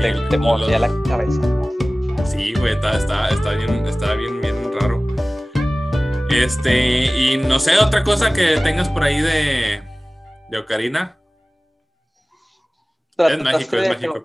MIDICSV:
0, 0, Header, 1, 6, 480
1, 0, Start_track
1, 0, Key_signature, 1, "major"
1, 0, Tempo, 750188
1, 1633, Time_signature, 4, 2, 24, 8
1, 8447, End_track
2, 0, Start_track
2, 0, Title_t, "Lead electric guitar"
2, 0, Program_c, 0, 29
2, 0, Note_on_c, 0, 71, 92
2, 104, Note_off_c, 0, 71, 0
2, 113, Note_on_c, 0, 69, 81
2, 452, Note_on_c, 0, 67, 81
2, 455, Note_off_c, 0, 69, 0
2, 687, Note_off_c, 0, 67, 0
2, 689, Note_on_c, 0, 66, 71
2, 1376, Note_off_c, 0, 66, 0
2, 1638, Note_on_c, 0, 74, 101
2, 1882, Note_on_c, 0, 71, 105
2, 1883, Note_off_c, 0, 74, 0
2, 1945, Note_off_c, 0, 71, 0
2, 2120, Note_on_c, 0, 69, 94
2, 2602, Note_on_c, 0, 67, 78
2, 2611, Note_off_c, 0, 69, 0
2, 3292, Note_off_c, 0, 67, 0
2, 3559, Note_on_c, 0, 74, 104
2, 3803, Note_off_c, 0, 74, 0
2, 3803, Note_on_c, 0, 71, 92
2, 4038, Note_off_c, 0, 71, 0
2, 4040, Note_on_c, 0, 72, 93
2, 4491, Note_off_c, 0, 72, 0
2, 4528, Note_on_c, 0, 74, 90
2, 5215, Note_off_c, 0, 74, 0
2, 5483, Note_on_c, 0, 79, 81
2, 7543, Note_off_c, 0, 79, 0
2, 8447, End_track
3, 0, Start_track
3, 0, Title_t, "Upright piano"
3, 0, Program_c, 1, 0
3, 0, Note_on_c, 1, 62, 92
3, 0, Note_on_c, 1, 66, 89
3, 0, Note_on_c, 1, 69, 84
3, 0, Note_on_c, 1, 74, 104
3, 98, Note_off_c, 1, 62, 0
3, 99, Note_off_c, 1, 66, 0
3, 101, Note_off_c, 1, 69, 0
3, 102, Note_off_c, 1, 74, 0
3, 429, Note_on_c, 1, 62, 91
3, 430, Note_on_c, 1, 66, 77
3, 434, Note_on_c, 1, 69, 81
3, 435, Note_on_c, 1, 74, 100
3, 579, Note_off_c, 1, 62, 0
3, 579, Note_off_c, 1, 66, 0
3, 581, Note_off_c, 1, 69, 0
3, 582, Note_off_c, 1, 74, 0
3, 908, Note_on_c, 1, 62, 89
3, 911, Note_on_c, 1, 66, 83
3, 913, Note_on_c, 1, 69, 80
3, 916, Note_on_c, 1, 74, 95
3, 1058, Note_off_c, 1, 62, 0
3, 1059, Note_off_c, 1, 66, 0
3, 1061, Note_off_c, 1, 69, 0
3, 1062, Note_off_c, 1, 74, 0
3, 1390, Note_on_c, 1, 62, 84
3, 1392, Note_on_c, 1, 66, 83
3, 1396, Note_on_c, 1, 69, 77
3, 1397, Note_on_c, 1, 74, 97
3, 1539, Note_off_c, 1, 62, 0
3, 1540, Note_off_c, 1, 66, 0
3, 1542, Note_off_c, 1, 69, 0
3, 1542, Note_off_c, 1, 74, 0
3, 1871, Note_on_c, 1, 62, 85
3, 1872, Note_on_c, 1, 67, 82
3, 1876, Note_on_c, 1, 71, 82
3, 1879, Note_on_c, 1, 74, 102
3, 2019, Note_off_c, 1, 62, 0
3, 2020, Note_off_c, 1, 67, 0
3, 2022, Note_off_c, 1, 71, 0
3, 2023, Note_off_c, 1, 74, 0
3, 2351, Note_on_c, 1, 62, 88
3, 2352, Note_on_c, 1, 67, 81
3, 2355, Note_on_c, 1, 71, 77
3, 2358, Note_on_c, 1, 74, 98
3, 2499, Note_off_c, 1, 62, 0
3, 2500, Note_off_c, 1, 67, 0
3, 2501, Note_off_c, 1, 71, 0
3, 2503, Note_off_c, 1, 74, 0
3, 2829, Note_on_c, 1, 62, 87
3, 2834, Note_on_c, 1, 67, 79
3, 2836, Note_on_c, 1, 71, 83
3, 2839, Note_on_c, 1, 74, 105
3, 2957, Note_off_c, 1, 62, 0
3, 2961, Note_off_c, 1, 67, 0
3, 2963, Note_off_c, 1, 71, 0
3, 2966, Note_off_c, 1, 74, 0
3, 2967, Note_on_c, 1, 62, 65
3, 2970, Note_on_c, 1, 67, 60
3, 2973, Note_on_c, 1, 71, 61
3, 2976, Note_on_c, 1, 74, 72
3, 3085, Note_off_c, 1, 62, 0
3, 3087, Note_off_c, 1, 67, 0
3, 3088, Note_off_c, 1, 71, 0
3, 3089, Note_off_c, 1, 74, 0
3, 3310, Note_on_c, 1, 62, 91
3, 3311, Note_on_c, 1, 67, 81
3, 3315, Note_on_c, 1, 71, 83
3, 3316, Note_on_c, 1, 74, 103
3, 3459, Note_off_c, 1, 62, 0
3, 3459, Note_off_c, 1, 67, 0
3, 3461, Note_off_c, 1, 71, 0
3, 3462, Note_off_c, 1, 74, 0
3, 3789, Note_on_c, 1, 62, 95
3, 3792, Note_on_c, 1, 66, 80
3, 3795, Note_on_c, 1, 69, 88
3, 3798, Note_on_c, 1, 74, 95
3, 3938, Note_off_c, 1, 62, 0
3, 3940, Note_off_c, 1, 66, 0
3, 3941, Note_off_c, 1, 69, 0
3, 3943, Note_off_c, 1, 74, 0
3, 4270, Note_on_c, 1, 62, 85
3, 4273, Note_on_c, 1, 66, 84
3, 4276, Note_on_c, 1, 69, 82
3, 4280, Note_on_c, 1, 74, 102
3, 4419, Note_off_c, 1, 62, 0
3, 4420, Note_off_c, 1, 66, 0
3, 4422, Note_off_c, 1, 69, 0
3, 4424, Note_off_c, 1, 74, 0
3, 4755, Note_on_c, 1, 62, 91
3, 4757, Note_on_c, 1, 66, 80
3, 4759, Note_on_c, 1, 69, 84
3, 4762, Note_on_c, 1, 74, 104
3, 4879, Note_off_c, 1, 62, 0
3, 4881, Note_off_c, 1, 66, 0
3, 4883, Note_off_c, 1, 69, 0
3, 4887, Note_off_c, 1, 74, 0
3, 4888, Note_on_c, 1, 62, 64
3, 4890, Note_on_c, 1, 66, 59
3, 4893, Note_on_c, 1, 69, 63
3, 4896, Note_on_c, 1, 74, 72
3, 5005, Note_off_c, 1, 62, 0
3, 5006, Note_off_c, 1, 66, 0
3, 5007, Note_off_c, 1, 69, 0
3, 5009, Note_off_c, 1, 74, 0
3, 5234, Note_on_c, 1, 62, 86
3, 5236, Note_on_c, 1, 66, 76
3, 5240, Note_on_c, 1, 69, 78
3, 5243, Note_on_c, 1, 74, 97
3, 5380, Note_off_c, 1, 62, 0
3, 5381, Note_off_c, 1, 66, 0
3, 5384, Note_off_c, 1, 69, 0
3, 5385, Note_off_c, 1, 74, 0
3, 5471, Note_on_c, 1, 62, 76
3, 5474, Note_on_c, 1, 67, 67
3, 5475, Note_on_c, 1, 71, 77
3, 5478, Note_on_c, 1, 74, 82
3, 7531, Note_off_c, 1, 62, 0
3, 7534, Note_off_c, 1, 67, 0
3, 7535, Note_off_c, 1, 71, 0
3, 7538, Note_off_c, 1, 74, 0
3, 8447, End_track
4, 0, Start_track
4, 0, Title_t, "Clean electric guitar"
4, 0, Program_c, 2, 27
4, 0, Note_on_c, 2, 48, 74
4, 97, Note_off_c, 2, 48, 0
4, 192, Note_on_c, 2, 50, 76
4, 337, Note_off_c, 2, 50, 0
4, 434, Note_on_c, 2, 45, 78
4, 578, Note_off_c, 2, 45, 0
4, 675, Note_on_c, 2, 48, 73
4, 757, Note_off_c, 2, 48, 0
4, 813, Note_on_c, 2, 50, 72
4, 874, Note_off_c, 2, 50, 0
4, 913, Note_on_c, 2, 47, 71
4, 996, Note_off_c, 2, 47, 0
4, 1156, Note_on_c, 2, 48, 80
4, 1299, Note_off_c, 2, 48, 0
4, 1397, Note_on_c, 2, 42, 78
4, 1478, Note_off_c, 2, 42, 0
4, 1633, Note_on_c, 2, 43, 90
4, 1777, Note_off_c, 2, 43, 0
4, 1877, Note_on_c, 2, 42, 72
4, 2020, Note_off_c, 2, 42, 0
4, 2118, Note_on_c, 2, 43, 76
4, 2261, Note_off_c, 2, 43, 0
4, 2355, Note_on_c, 2, 45, 77
4, 2498, Note_off_c, 2, 45, 0
4, 3078, Note_on_c, 2, 47, 81
4, 3220, Note_off_c, 2, 47, 0
4, 3553, Note_on_c, 2, 50, 91
4, 3697, Note_off_c, 2, 50, 0
4, 3792, Note_on_c, 2, 48, 74
4, 3936, Note_off_c, 2, 48, 0
4, 4032, Note_on_c, 2, 50, 80
4, 4176, Note_off_c, 2, 50, 0
4, 4277, Note_on_c, 2, 45, 76
4, 4420, Note_off_c, 2, 45, 0
4, 4994, Note_on_c, 2, 48, 77
4, 5138, Note_off_c, 2, 48, 0
4, 8447, End_track
5, 0, Start_track
5, 0, Title_t, "Fingered electric bass"
5, 0, Program_c, 3, 33
5, 0, Note_on_c, 3, 36, 88
5, 172, Note_off_c, 3, 36, 0
5, 198, Note_on_c, 3, 38, 93
5, 412, Note_off_c, 3, 38, 0
5, 440, Note_on_c, 3, 33, 88
5, 653, Note_off_c, 3, 33, 0
5, 677, Note_on_c, 3, 36, 88
5, 799, Note_off_c, 3, 36, 0
5, 819, Note_on_c, 3, 38, 86
5, 907, Note_off_c, 3, 38, 0
5, 919, Note_on_c, 3, 35, 85
5, 1040, Note_off_c, 3, 35, 0
5, 1158, Note_on_c, 3, 36, 94
5, 1372, Note_off_c, 3, 36, 0
5, 1398, Note_on_c, 3, 30, 90
5, 1519, Note_off_c, 3, 30, 0
5, 1640, Note_on_c, 3, 31, 103
5, 1853, Note_off_c, 3, 31, 0
5, 1880, Note_on_c, 3, 30, 81
5, 2093, Note_off_c, 3, 30, 0
5, 2120, Note_on_c, 3, 31, 95
5, 2332, Note_off_c, 3, 31, 0
5, 2360, Note_on_c, 3, 33, 83
5, 2573, Note_off_c, 3, 33, 0
5, 3079, Note_on_c, 3, 35, 104
5, 3292, Note_off_c, 3, 35, 0
5, 3559, Note_on_c, 3, 38, 104
5, 3772, Note_off_c, 3, 38, 0
5, 3798, Note_on_c, 3, 36, 81
5, 4011, Note_off_c, 3, 36, 0
5, 4039, Note_on_c, 3, 38, 97
5, 4252, Note_off_c, 3, 38, 0
5, 4278, Note_on_c, 3, 33, 82
5, 4492, Note_off_c, 3, 33, 0
5, 5000, Note_on_c, 3, 36, 85
5, 5336, Note_off_c, 3, 36, 0
5, 5483, Note_on_c, 3, 31, 98
5, 7543, Note_off_c, 3, 31, 0
5, 8447, End_track
6, 0, Start_track
6, 0, Title_t, "Drums"
6, 89, Note_on_c, 9, 42, 51
6, 153, Note_off_c, 9, 42, 0
6, 195, Note_on_c, 9, 36, 104
6, 197, Note_on_c, 9, 37, 115
6, 198, Note_on_c, 9, 42, 89
6, 259, Note_off_c, 9, 36, 0
6, 261, Note_off_c, 9, 37, 0
6, 262, Note_off_c, 9, 42, 0
6, 435, Note_on_c, 9, 36, 95
6, 436, Note_on_c, 9, 46, 66
6, 499, Note_off_c, 9, 36, 0
6, 500, Note_off_c, 9, 46, 0
6, 573, Note_on_c, 9, 42, 50
6, 637, Note_off_c, 9, 42, 0
6, 672, Note_on_c, 9, 42, 90
6, 673, Note_on_c, 9, 36, 97
6, 736, Note_off_c, 9, 42, 0
6, 737, Note_off_c, 9, 36, 0
6, 914, Note_on_c, 9, 36, 99
6, 922, Note_on_c, 9, 42, 73
6, 978, Note_off_c, 9, 36, 0
6, 986, Note_off_c, 9, 42, 0
6, 1046, Note_on_c, 9, 42, 50
6, 1110, Note_off_c, 9, 42, 0
6, 1153, Note_on_c, 9, 42, 102
6, 1154, Note_on_c, 9, 36, 127
6, 1156, Note_on_c, 9, 37, 122
6, 1217, Note_off_c, 9, 42, 0
6, 1218, Note_off_c, 9, 36, 0
6, 1220, Note_off_c, 9, 37, 0
6, 1392, Note_on_c, 9, 42, 70
6, 1394, Note_on_c, 9, 36, 94
6, 1456, Note_off_c, 9, 42, 0
6, 1457, Note_off_c, 9, 36, 0
6, 1528, Note_on_c, 9, 42, 57
6, 1592, Note_off_c, 9, 42, 0
6, 1634, Note_on_c, 9, 42, 92
6, 1635, Note_on_c, 9, 36, 112
6, 1698, Note_off_c, 9, 42, 0
6, 1699, Note_off_c, 9, 36, 0
6, 1874, Note_on_c, 9, 36, 94
6, 1878, Note_on_c, 9, 42, 74
6, 1938, Note_off_c, 9, 36, 0
6, 1942, Note_off_c, 9, 42, 0
6, 2008, Note_on_c, 9, 42, 51
6, 2072, Note_off_c, 9, 42, 0
6, 2115, Note_on_c, 9, 36, 112
6, 2116, Note_on_c, 9, 37, 120
6, 2117, Note_on_c, 9, 42, 86
6, 2179, Note_off_c, 9, 36, 0
6, 2180, Note_off_c, 9, 37, 0
6, 2181, Note_off_c, 9, 42, 0
6, 2355, Note_on_c, 9, 36, 88
6, 2356, Note_on_c, 9, 42, 64
6, 2419, Note_off_c, 9, 36, 0
6, 2420, Note_off_c, 9, 42, 0
6, 2492, Note_on_c, 9, 42, 52
6, 2556, Note_off_c, 9, 42, 0
6, 2594, Note_on_c, 9, 36, 106
6, 2594, Note_on_c, 9, 42, 93
6, 2658, Note_off_c, 9, 36, 0
6, 2658, Note_off_c, 9, 42, 0
6, 2740, Note_on_c, 9, 37, 65
6, 2804, Note_off_c, 9, 37, 0
6, 2836, Note_on_c, 9, 36, 100
6, 2845, Note_on_c, 9, 46, 51
6, 2900, Note_off_c, 9, 36, 0
6, 2909, Note_off_c, 9, 46, 0
6, 2970, Note_on_c, 9, 42, 51
6, 3034, Note_off_c, 9, 42, 0
6, 3073, Note_on_c, 9, 42, 98
6, 3075, Note_on_c, 9, 36, 122
6, 3076, Note_on_c, 9, 37, 123
6, 3137, Note_off_c, 9, 42, 0
6, 3139, Note_off_c, 9, 36, 0
6, 3140, Note_off_c, 9, 37, 0
6, 3312, Note_on_c, 9, 46, 75
6, 3313, Note_on_c, 9, 36, 97
6, 3376, Note_off_c, 9, 46, 0
6, 3377, Note_off_c, 9, 36, 0
6, 3447, Note_on_c, 9, 42, 57
6, 3511, Note_off_c, 9, 42, 0
6, 3553, Note_on_c, 9, 42, 97
6, 3554, Note_on_c, 9, 36, 116
6, 3617, Note_off_c, 9, 42, 0
6, 3618, Note_off_c, 9, 36, 0
6, 3794, Note_on_c, 9, 36, 96
6, 3796, Note_on_c, 9, 42, 69
6, 3858, Note_off_c, 9, 36, 0
6, 3860, Note_off_c, 9, 42, 0
6, 3927, Note_on_c, 9, 42, 52
6, 3991, Note_off_c, 9, 42, 0
6, 4034, Note_on_c, 9, 36, 104
6, 4035, Note_on_c, 9, 37, 127
6, 4035, Note_on_c, 9, 42, 85
6, 4098, Note_off_c, 9, 36, 0
6, 4099, Note_off_c, 9, 37, 0
6, 4099, Note_off_c, 9, 42, 0
6, 4273, Note_on_c, 9, 42, 60
6, 4274, Note_on_c, 9, 36, 95
6, 4337, Note_off_c, 9, 42, 0
6, 4338, Note_off_c, 9, 36, 0
6, 4413, Note_on_c, 9, 42, 53
6, 4477, Note_off_c, 9, 42, 0
6, 4512, Note_on_c, 9, 42, 95
6, 4513, Note_on_c, 9, 36, 101
6, 4576, Note_off_c, 9, 42, 0
6, 4577, Note_off_c, 9, 36, 0
6, 4658, Note_on_c, 9, 37, 62
6, 4722, Note_off_c, 9, 37, 0
6, 4755, Note_on_c, 9, 36, 95
6, 4763, Note_on_c, 9, 46, 54
6, 4819, Note_off_c, 9, 36, 0
6, 4827, Note_off_c, 9, 46, 0
6, 4888, Note_on_c, 9, 42, 50
6, 4952, Note_off_c, 9, 42, 0
6, 4994, Note_on_c, 9, 42, 102
6, 4995, Note_on_c, 9, 36, 125
6, 5000, Note_on_c, 9, 38, 59
6, 5058, Note_off_c, 9, 42, 0
6, 5059, Note_off_c, 9, 36, 0
6, 5064, Note_off_c, 9, 38, 0
6, 5159, Note_on_c, 9, 38, 69
6, 5223, Note_off_c, 9, 38, 0
6, 5232, Note_on_c, 9, 46, 73
6, 5296, Note_off_c, 9, 46, 0
6, 5316, Note_on_c, 9, 43, 104
6, 5369, Note_on_c, 9, 42, 59
6, 5380, Note_off_c, 9, 43, 0
6, 5433, Note_off_c, 9, 42, 0
6, 5477, Note_on_c, 9, 39, 83
6, 5477, Note_on_c, 9, 43, 97
6, 5481, Note_on_c, 9, 38, 91
6, 5541, Note_off_c, 9, 39, 0
6, 5541, Note_off_c, 9, 43, 0
6, 5545, Note_off_c, 9, 38, 0
6, 8447, End_track
0, 0, End_of_file